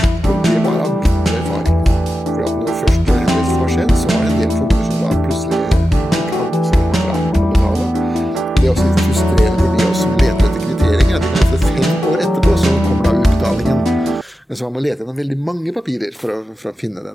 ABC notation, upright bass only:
X:1
M:7/4
L:1/8
Q:1/4=148
K:Dmix
V:1 name="Upright bass" clef=bass
E,, E,4 E,,3 E,, E,,4 z | E,, E,,4 E,,4 E,2 E,,3 | E,, E,4 E,,3 E,, E,,4 z | E,, E,,4 E,,4 E,2 E,,3 |
E,, E,4 E,,3 E,, E,,4 z |]